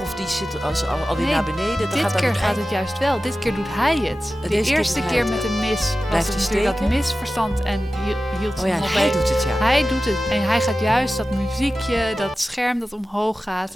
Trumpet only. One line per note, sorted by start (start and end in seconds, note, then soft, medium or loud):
0.00 0.73 B4 medium
0.71 0.94 E5 loud
0.93 1.13 D5 loud
1.14 1.52 C5 medium
1.57 1.95 E5 loud
1.99 2.42 D5 loud
2.41 2.83 C5 loud
2.84 3.27 C5 medium
3.25 3.46 G#4 medium
3.47 4.28 G#4 medium
4.94 5.18 A4 loud
5.17 5.84 D5 loud
5.82 6.05 C5 loud
6.03 6.24 A4 medium
6.25 6.48 G4 medium
6.46 6.69 A4 medium
6.67 7.72 B4 medium
7.93 8.53 G4 medium
8.78 9.65 A4 loud
9.63 10.48 C5 loud
10.49 11.08 C5 loud
11.76 12.20 E5 medium
12.18 12.34 D5 loud